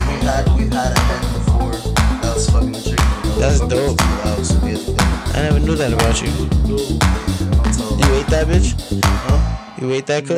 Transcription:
0.08 A3, closed hi-hat
0.21 B1 B3, open hi-hat, tambourine
0.33 B1 D4, closed hi-hat, tambourine
0.46 B1 F#3, kick, closed hi-hat, tambourine
0.59 B1 A3, closed hi-hat, tambourine
0.72 B3, open hi-hat, tambourine
0.84 B1 F#3, closed hi-hat, tambourine
0.96 A1 B3, kick, clap, closed hi-hat
1.09 F#3, closed hi-hat, tambourine
1.22 A1 B3, open hi-hat, tambourine
1.35 A1 F#3, closed hi-hat, tambourine
1.47 A1 A3, kick, closed hi-hat, tambourine
1.60 A1 C4, closed hi-hat, tambourine
1.72 E4, open hi-hat, tambourine
1.85 A1 A4, closed hi-hat, tambourine
1.98 A1 A3, kick, clap, closed hi-hat, tambourine
2.10 C4, closed hi-hat
2.23 A1 E4, open hi-hat, tambourine
2.35 A1 A4, closed hi-hat, tambourine
2.48 A1 A3, kick, closed hi-hat, tambourine
2.61 A2 C4, closed hi-hat, tambourine
2.73 E4, open hi-hat, tambourine
2.86 A1 A4, closed hi-hat, tambourine
2.99 C2 A3, kick, clap, closed hi-hat, tambourine
3.11 C4, closed hi-hat, tambourine
3.24 C2 E4, open hi-hat, tambourine
3.36 C2 A4, closed hi-hat, tambourine
3.49 E2 G3, kick, closed hi-hat, tambourine
3.61 E2 B3, closed hi-hat, tambourine
3.74 E4, open hi-hat, tambourine
3.86 E2 G4, closed hi-hat, tambourine
3.99 E2 G3, kick, clap, tambourine
4.12 B3, closed hi-hat
4.25 E2 E4, open hi-hat, tambourine
4.37 E2 G4, closed hi-hat, tambourine
4.50 E2 G3, kick, closed hi-hat, tambourine
4.63 E2 B3, closed hi-hat, tambourine
4.75 E4, open hi-hat, tambourine
4.87 E1 G4, closed hi-hat, tambourine
5.00 E2 G3, kick, clap, closed hi-hat, tambourine
5.13 B3, closed hi-hat, tambourine
5.25 E1 E4, open hi-hat, tambourine
5.38 E2 G4, closed hi-hat, tambourine
5.50 D2 F#3, kick, closed hi-hat, tambourine
5.63 D2 A3, closed hi-hat, tambourine
5.75 D4, open hi-hat, tambourine
5.89 D2 E4, closed hi-hat, tambourine
6.00 D2 F#3, kick, clap, closed hi-hat
6.14 A3, closed hi-hat
6.26 D2 D4, open hi-hat, tambourine
6.39 D2 E4, closed hi-hat, tambourine
6.52 D2 F#3, kick, closed hi-hat, tambourine
6.64 A1 A3, closed hi-hat, tambourine
6.77 D4, open hi-hat, tambourine
6.89 D2 E4, closed hi-hat, tambourine
7.02 F#2 F#3, kick, clap, closed hi-hat, tambourine
7.14 A3, closed hi-hat, tambourine
7.27 F#2 D4, open hi-hat, tambourine
7.39 F#2 E4, closed hi-hat, tambourine
7.52 B1 F#3, kick, closed hi-hat, tambourine
7.65 B1 A3, clap, closed hi-hat, tambourine
7.77 B3, open hi-hat, tambourine
7.90 B1 D4, closed hi-hat, tambourine
8.03 B1 F#3, kick, clap, closed hi-hat, tambourine
8.16 A3, closed hi-hat, tambourine
8.28 B1 B3, kick, open hi-hat, tambourine
8.40 B1 D4, closed hi-hat, tambourine
8.53 G2 G3, kick, closed hi-hat, tambourine
8.66 E1 B3, closed hi-hat, tambourine
8.78 D4, open hi-hat, tambourine
8.91 G2 E4, closed hi-hat, tambourine
9.04 G2 G3, kick, clap, closed hi-hat
9.16 B3, closed hi-hat, tambourine
9.29 A1 A3, kick, crash

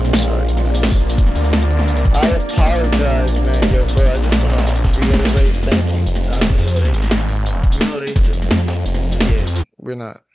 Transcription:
Already playing: A#1 A#3 D4 F4 D5
0.05 snare
0.13 A#1, snare, closed hi-hat, tambourine
0.22 snare
0.31 closed hi-hat
0.40 closed hi-hat
0.48 A#1, closed hi-hat, tambourine
0.57 snare, closed hi-hat
0.66 closed hi-hat
0.75 snare, closed hi-hat, tambourine
0.83 snare, closed hi-hat, tambourine
0.92 kick
1.01 A#1, snare, closed hi-hat
1.09 snare, tambourine
1.18 kick, closed hi-hat, tambourine
1.27 snare
1.36 D2, closed hi-hat, tambourine
1.44 snare
1.53 snare, closed hi-hat, tambourine
1.62 snare
1.70 closed hi-hat
1.79 snare
1.88 closed hi-hat, tambourine
1.97 snare, closed hi-hat, tambourine
2.05 kick, closed hi-hat
2.14 closed hi-hat, tambourine
2.23 snare, closed hi-hat, tambourine
2.31 kick, snare
2.40 closed hi-hat
2.49 tambourine
2.58 A#1, kick, closed hi-hat, tambourine
2.66 snare
2.75 closed hi-hat, tambourine
2.84 snare
2.92 A#1, snare, closed hi-hat, tambourine
3.01 snare
3.10 closed hi-hat
3.19 closed hi-hat
3.27 A#1, closed hi-hat, tambourine
3.36 snare, closed hi-hat
3.45 closed hi-hat
3.54 snare, closed hi-hat, tambourine
3.62 snare, closed hi-hat, tambourine
3.71 kick
3.80 A#1, snare, closed hi-hat
3.88 snare, tambourine
3.97 kick, closed hi-hat, tambourine
4.06 snare
4.15 A#1, closed hi-hat, tambourine
4.23 snare, closed hi-hat
4.32 snare, closed hi-hat, tambourine
4.41 snare, tambourine
4.49 snare, closed hi-hat
4.58 snare, closed hi-hat
4.67 snare, closed hi-hat, tambourine
4.76 snare, closed hi-hat, tambourine
4.84 kick, snare, closed hi-hat
4.93 snare, closed hi-hat, tambourine
5.02 snare, closed hi-hat, tambourine
5.11 kick, snare, closed hi-hat, tambourine
5.19 snare, closed hi-hat
5.25 snare
5.28 snare, closed hi-hat, tambourine
5.37 F1, kick, closed hi-hat, crash, tambourine
5.46 snare
5.54 closed hi-hat, tambourine
5.63 snare
5.72 F2, snare, closed hi-hat, tambourine
5.80 snare
5.89 closed hi-hat
5.98 closed hi-hat
6.06 F1, closed hi-hat, tambourine
6.15 snare, closed hi-hat
6.24 closed hi-hat
6.33 snare, closed hi-hat, tambourine
6.41 snare, closed hi-hat, tambourine
6.50 kick
6.59 F2, snare, closed hi-hat
6.67 snare, tambourine
6.76 closed hi-hat, tambourine
6.85 snare
6.94 G#1, closed hi-hat, tambourine
7.02 snare
7.11 snare, closed hi-hat, tambourine
7.20 snare
7.29 closed hi-hat, open hi-hat
7.46 closed hi-hat, tambourine
7.55 closed hi-hat
7.63 kick, closed hi-hat
7.72 closed hi-hat, tambourine
7.81 snare, closed hi-hat, tambourine
7.90 closed hi-hat
7.98 closed hi-hat
8.07 snare, tambourine
8.16 F1, kick, closed hi-hat, tambourine
8.25 snare
8.33 closed hi-hat, tambourine
8.42 snare
8.51 F2, snare, closed hi-hat, tambourine
8.59 snare
8.68 snare, closed hi-hat
8.86 F1, closed hi-hat, tambourine
8.94 snare, closed hi-hat
9.03 closed hi-hat
9.12 snare, closed hi-hat, tambourine
9.20 snare, closed hi-hat, tambourine
9.29 kick
9.38 F2, snare, closed hi-hat
9.47 snare, tambourine
9.55 closed hi-hat, tambourine

